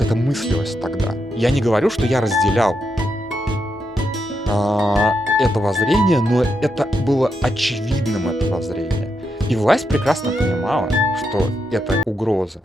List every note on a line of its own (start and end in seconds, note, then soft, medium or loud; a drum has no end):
0.00 0.47 E2 medium
0.00 2.00 E3 medium
0.00 0.82 E4 medium
0.00 kick medium
0.33 0.42 A3 medium
0.42 1.99 B3 soft
0.51 0.97 E2 medium
0.51 kick medium
0.83 1.80 E4 medium
1.00 1.46 E2 medium
1.00 kick medium
1.31 1.97 G#4 medium
1.48 1.94 E2 medium
1.48 kick medium
1.80 1.99 E4 medium
1.99 2.45 A2 medium
1.99 2.80 E4 medium
1.99 2.29 G5 medium
1.99 kick medium
2.30 3.94 C#4 medium
2.30 2.99 A5 medium
2.48 2.94 A2 medium
2.48 kick medium
2.81 3.80 E4 medium
2.97 3.43 A2 medium
2.97 3.31 B5 loud
2.97 kick medium
3.31 3.95 A4 medium
3.31 3.93 C#6 loud
3.47 3.93 A2 medium
3.47 kick medium
3.80 3.98 E4 medium
3.97 4.43 A2 medium
3.97 4.14 C#4 medium
3.97 4.79 B5 loud
3.97 kick medium
4.14 4.78 E4 medium
4.30 5.93 C#4 medium
4.46 4.92 A2 medium
4.46 kick medium
4.79 5.77 E4 medium
4.79 4.95 A#5 medium
4.96 5.42 A2 medium
4.96 5.25 A5 medium
4.96 kick medium
5.26 5.93 A4 medium
5.26 5.74 A5 medium
5.45 5.91 A2 medium
5.45 kick medium
5.75 5.95 E4 medium
5.75 5.93 A5 medium
5.94 6.40 E2 medium
5.94 6.76 E4 medium
5.94 6.23 B5 medium
5.94 kick medium
6.26 7.93 B3 medium
6.26 6.39 G#5 medium
6.40 6.44 G5 medium
6.40 kick medium
6.44 6.89 E2 medium
6.44 7.88 G#5 medium
6.76 7.71 E4 medium
6.92 7.38 E2 medium
6.92 kick medium
7.23 7.31 F#4 medium
7.31 7.91 G#4 medium
7.41 7.88 E2 medium
7.41 kick medium
7.72 7.89 E4 medium
7.90 8.37 E2 medium
7.90 8.05 C#4 medium
7.90 kick medium
8.05 8.71 E4 soft
8.23 9.88 B3 medium
8.41 8.87 E2 medium
8.41 kick medium
8.72 9.71 E4 medium
8.90 9.37 E2 medium
8.90 kick medium
9.23 9.89 G#4 medium
9.40 9.87 E2 medium
9.40 kick medium
9.72 9.88 E4 medium
9.90 10.36 B2 medium
9.90 10.06 C#4 medium
9.90 10.21 D#5 loud
9.90 kick medium
10.06 10.71 D#4 medium
10.23 11.88 B3 medium
10.23 10.92 F#5 medium
10.39 10.86 B2 medium
10.39 kick medium
10.73 11.70 D#4 medium
10.90 11.36 B2 medium
10.90 11.23 A5 loud
10.90 kick medium
11.21 11.90 F#4 medium
11.21 11.91 A#5 loud
11.39 11.86 B2 medium
11.39 kick medium
11.71 11.88 D#4 medium
11.89 12.03 A2 medium
11.89 12.03 E3 medium
11.89 12.03 C#4 medium
11.89 12.03 E4 medium
11.89 12.03 A4 medium
11.89 12.03 A5 loud
11.89 kick medium